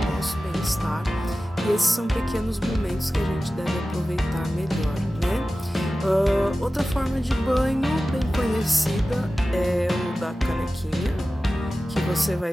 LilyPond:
<<
  \new Staff \with { instrumentName = "Clean electric guitar" } { \clef bass \time 4/4 \key ees \lydian \tempo 4 = 116 <ees g bes>8 <ees g>8 <ees g>8 <ees g>8 <bes, f a>8 <bes, f>8 <bes, f a>8 <bes, f>8 | <f, c f>8 <f, c>8 <f, c>8 <f, c>8 <ees g bes>8 <ees g>8 <ees g bes>8 <ees g>8 | <ees g bes>8 <ees g>8 <ees g>8 <ees g>8 <bes, f a>8 <bes, f>8 <bes, f a>8 <bes, f>8 | <f, c f>8 <f, c>8 <f, c>8 <f, c>8 <ees g bes>8 <ees g>8 <ees g bes>8 <ees g>8 |
<ees g bes>8 ees8 <ees g>8 <ees g>8 <bes, f a>8 <bes, f>8 <bes, f a>8 <bes, f>8 | <f, c f>8 <f, c>8 <f, c>8 <f, c>8 <ees g bes>8 <ees g>8 <ees g bes>8 <ees g>8 | }
  \new Staff \with { instrumentName = "Picked electric bass" } { \clef bass \time 4/4 \key ees \lydian ees,8 ees,8 a,,4 bes,,8 f,8 bes,4 | f,,4 f,,8 f,,8 ees,8 bes,8 ees,4 | ees,8 ees,8 a,,4 bes,,8 f,8 ees,4 | f,,4 f,,8 f,,8 ees,8 bes,8 ees,4 |
ees,8 ees,8 a,,4 bes,,8 f,8 bes,4 | f,,4 f,,8 d,8 ees,8 bes,8 ees,4 | }
  \new DrumStaff \with { instrumentName = "Drums" } \drummode { \time 4/4 <cymc bd>8 hh8 <hh sn>16 bd16 hh8 <hh bd>8 hh8 <hh sn>16 sn16 hh8 | <hh bd>8 hh8 <hh sn>16 bd16 hh8 <hh bd>8 hh8 <hh sn>8 hh8 | <hh bd>8 hh8 <hh sn>16 bd16 hh8 <hh bd>8 hh8 <hh sn>8 hh8 | <hh bd>8 hh8 <hh sn>16 bd16 hh8 <hh bd>8 <hh bd>8 sn16 sn16 toml16 bd16 |
<cymc hh bd>8 hh8 <hh sn>16 bd16 hh8 <hh bd>8 hh8 <hh sn>8 hh8 | <hh bd>8 hh8 <hh sn>16 bd16 hh8 <hh bd>8 hh8 <hh sn>16 sn16 hh8 | }
>>